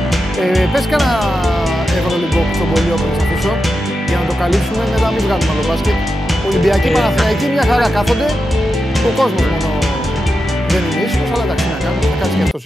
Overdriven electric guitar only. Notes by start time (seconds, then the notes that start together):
Already playing: G2 G3 B3 D4
0.11 D3 G3 B3 D4
0.33 G3 B3 D4
0.56 A2 E3 A3 C4 E4
1.21 A3 C4 E4
1.44 A2 E3 A3 C4 E4
1.66 A3 C4 E4
1.88 E3 A3 C4 E4
2.10 A3 C4 E4
2.32 G2 D3 G3 B3 D4
2.99 G3 B3 D4
3.20 G2 D3 G3 B3 D4
3.41 G3 B3 D4
3.65 D3 G3 B3 D4
3.87 G3 B3 D4
4.09 C3 G3 C4 E4
4.76 G3 C4 E4
4.97 C3 G3 C4 E4
5.20 G3 C4 E4
5.42 C3 G3 C4 E4
5.64 G3 C4 E4
5.86 G2 D3 G3 B3 D4
6.52 G3 B3 D4
6.74 G2 D3 G3 B3 D4
6.97 G3 B3 D4
7.19 D3 G3 B3 D4
7.41 G3 B3 D4
7.63 A2 E3 A3 C4 E4
8.29 A3 C4 E4
8.51 A2 E3 A3 C4 E4
8.72 A3 C4 E4
8.95 E3 A3 C4 E4
9.17 A3 C4 E4
9.38 G2 D3 G3 B3 D4
10.04 G3 B3 D4
10.25 G2 D3 G3 B3 D4
10.48 G3 B3 D4
10.70 D3 G3 B3 D4
10.91 G3 B3 D4
11.14 C3 G3 C4 E4
11.80 G3 C4 E4
12.01 D3 A3 C4 F#4
12.24 A3 C4 F#4
12.46 D3 A3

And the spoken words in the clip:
ε, πες κάνα ευρωλυγκό κουτσομπολιό πριν σε αφήσω, για να το καλύψουμε, μετά μην βγάλουμε άλλο μπάσκετ. Ολυμπιακή, ε, Παναθηναϊκή, μια χαρά κάθονται. Ο κόσμος ναι. μόνο δεν είναι ήσυχος, αλλά εντάξει, τι να κάνουμε, θα κάτσει και αυτός